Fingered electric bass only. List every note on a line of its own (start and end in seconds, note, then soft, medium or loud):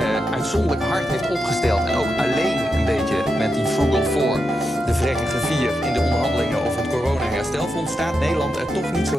0.00 0.47 A1 loud
0.54 1.01 A1 medium
1.09 1.55 B1 loud
1.63 1.75 B2 medium
1.77 2.12 B1 medium
2.17 2.63 C#2 loud
2.71 3.17 C#2 medium
3.26 3.72 D2 loud
3.80 3.91 D3 medium
3.94 4.28 D2 medium
4.34 4.80 D2 loud
4.88 5.35 B1 medium
5.43 5.89 E2 loud
5.97 6.08 E3 medium
6.11 6.45 E2 medium
6.51 6.97 E2 loud
7.05 7.30 E1 medium
7.32 7.57 G#1 medium
7.60 7.94 A1 medium
7.99 8.11 E2 medium
8.14 8.48 A2 medium
8.53 8.65 E2 medium
8.68 9.14 D2 medium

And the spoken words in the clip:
uitzonderlijk hard heeft opgesteld. En ook alleen een beetje met die Frugal Four, de vrekkige vier, in de onderhandelingen over het corona-herstelfonds, staat Nederland er toch niet zo